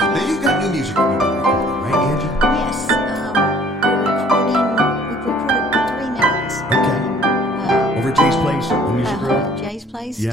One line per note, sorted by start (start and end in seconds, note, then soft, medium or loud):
0.00 0.44 G1 soft
0.00 0.43 G2 medium
0.00 0.49 G3 soft
0.00 0.02 D4 soft
0.00 0.45 D4 soft
0.00 0.50 B4 medium
0.00 0.50 D5 medium
0.00 0.02 G5 medium
0.00 0.45 G5 medium
0.00 0.50 B5 medium
0.00 0.49 D6 medium
0.00 0.47 G6 medium
0.44 1.91 G1 medium
0.44 1.89 G2 medium
0.44 0.94 F#5 medium
0.44 0.96 F#6 medium
0.96 1.43 G3 soft
0.96 1.43 C4 soft
0.96 1.44 E4 soft
0.96 1.20 E5 medium
0.96 1.20 C6 medium
0.96 1.21 E6 medium
1.20 1.45 D5 medium
1.20 1.46 D6 medium
1.44 1.90 G3 soft
1.44 1.90 C4 soft
1.44 1.91 E4 soft
1.44 1.91 C5 medium
1.44 1.90 G5 medium
1.44 1.93 C6 medium
1.90 3.32 F#2 medium
1.90 2.39 D5 medium
1.90 2.39 A5 medium
1.90 2.41 D6 medium
1.95 3.34 F#1 soft
2.41 2.87 A3 soft
2.41 2.87 C4 soft
2.41 2.87 D4 soft
2.41 2.87 F#5 medium
2.41 2.87 D6 medium
2.41 2.88 F#6 medium
2.89 3.34 A3 soft
2.89 3.34 C4 soft
2.89 3.34 D4 soft
2.89 3.34 A5 medium
2.89 3.34 F#6 medium
2.89 3.38 A6 medium
3.35 4.73 G1 soft
3.35 4.73 G2 medium
3.35 3.81 G5 medium
3.35 3.81 D6 medium
3.35 3.83 G6 medium
3.83 4.26 G3 soft
3.83 4.27 B3 soft
3.83 4.27 D4 medium
3.83 4.06 F#5 medium
3.83 4.07 F#6 medium
4.06 4.29 E5 medium
4.06 4.30 E6 medium
4.30 4.74 G3 soft
4.30 4.74 B3 soft
4.30 4.74 D4 medium
4.30 4.53 D5 medium
4.30 4.53 B5 medium
4.30 4.54 D6 medium
4.55 4.77 E5 medium
4.55 4.78 E6 medium
4.78 6.19 D1 medium
4.78 6.19 D2 medium
4.78 5.47 F#5 medium
4.78 5.46 D6 medium
4.78 5.50 F#6 medium
5.27 5.70 A3 soft
5.27 5.71 D4 medium
5.49 5.72 G5 medium
5.49 5.73 G6 medium
5.73 6.19 A3 soft
5.73 6.19 D4 medium
5.73 6.19 A5 medium
5.73 6.19 F#6 medium
5.73 6.22 A6 medium
6.19 7.64 B1 medium
6.19 6.72 B6 loud
6.23 7.67 B0 medium
6.23 6.69 B5 medium
6.23 6.69 G6 medium
6.72 7.19 G3 soft
6.72 7.19 B3 medium
6.72 7.19 D4 medium
6.72 7.20 A5 medium
6.72 7.22 A6 medium
7.23 7.67 G3 soft
7.23 7.67 B3 soft
7.23 7.67 D4 soft
7.23 7.45 G5 medium
7.23 7.45 D6 medium
7.23 7.47 G6 medium
7.64 8.65 C1 medium
7.69 8.68 C2 medium
7.69 8.15 G4 medium
7.69 8.15 E5 medium
7.69 8.17 G5 medium
8.18 8.68 E3 soft
8.18 8.68 A3 soft
8.18 8.68 E4 soft
8.18 8.68 B4 medium
8.18 8.67 G5 medium
8.18 8.71 B5 medium
8.70 9.28 D1 soft
8.70 9.28 D2 soft
8.70 9.26 F#3 soft
8.70 9.26 C4 soft
8.70 9.26 D4 soft
8.70 9.26 A4 soft
8.70 9.25 F#5 soft
8.70 9.29 A5 medium
9.29 9.69 G1 soft
9.29 9.69 G2 soft
9.29 9.69 G4 soft
9.29 9.69 D5 soft
9.29 9.69 G5 medium